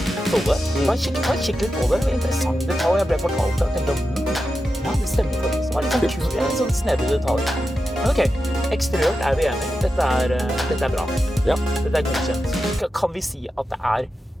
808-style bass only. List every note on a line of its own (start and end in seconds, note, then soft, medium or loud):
0.46 2.00 D#2 medium
2.02 3.36 D#2 medium
3.38 4.92 C2 medium
4.94 6.48 C2 medium
6.69 8.23 C#2 medium
8.25 9.79 C#2 medium
9.81 11.35 C#2 medium
11.37 12.79 C#2 medium